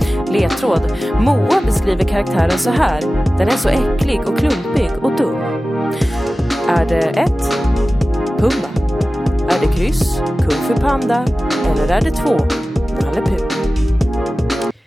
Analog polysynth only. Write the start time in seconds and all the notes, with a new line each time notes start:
0.01 C4 D#4 F4 G#4
0.26 C4 D#4 F4 G4
0.64 C4 D#4 F4 G#4
1.01 C4 D#4 F4 G#4
1.26 C4 D#4 F4 G#4
1.64 C4 D#4 F4 G#4
2.01 C4 D#4 F4 G#4
2.26 C4 D#4 F4 G#4
2.64 C4 D#4 F4 A#4
3.01 C4 D#4 F4 G#4
3.26 C4 D#4 F4 G#4
3.64 C4 D#4 F4 G#4
4.01 A#3 D#4 G4 A#4
4.26 A#3 D#4 G4 A#4
4.64 A#3 D#4 G4 A#4
5.01 A#3 D#4 G4 A#4
5.26 A#3 D#4 G4 C5
5.64 A#3 D#4 G4 A#4
6.01 A#3 C#4 F4 G#4
6.39 A#3 C#4 F4 G#4
7.26 A#3 C#4 F4 G#4
8.01 C4 D#4 F4 G#4
8.76 C4 D#4 F4 G#4
8.89 C4 D#4 F4 G#4
10.01 C4 D#4 F4 G#4
10.39 C4 D#4 F4 G#4
11.26 C4 D#4 F4 G#4
12.01 A#3 D#4 G4 A#4
12.76 A#3 D#4 G4 A#4
12.88 A#3 D#4 G4 A#4
14.01 A#3 C#4 F4 G#4
14.38 A#3 C#4 F4 G#4